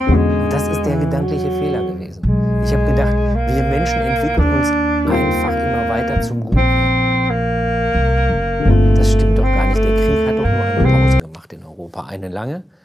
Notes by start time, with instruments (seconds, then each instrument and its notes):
Already playing: tenor saxophone C4
0.07 upright bass E2, grand piano B2 D3 G#3 C#4
0.12 tenor saxophone G#3, grand piano F#4
0.87 tenor saxophone E3
1.21 tenor saxophone F#3
2.23 upright bass B1, tenor saxophone G#3
3.35 tenor saxophone A#3
4.38 upright bass D#2, tenor saxophone D4
5.05 grand piano D#3 G3 A#3
5.09 grand piano C4 F4, tenor saxophone C4
5.48 tenor saxophone A#3
6.16 upright bass A#2
6.52 upright bass A#1, tenor saxophone C4
7.30 tenor saxophone A#3
7.95 upright bass C2
8.29 upright bass F#1
8.60 grand piano D3 A4
8.65 upright bass G1, grand piano A#2 C4
8.69 tenor saxophone A3, grand piano F4
9.43 tenor saxophone C4
9.75 tenor saxophone A3
10.08 upright bass D2
10.44 upright bass G2, tenor saxophone A#3
10.76 upright bass C2, grand piano E3 G#3 A#3 C4 G4
10.85 tenor saxophone C4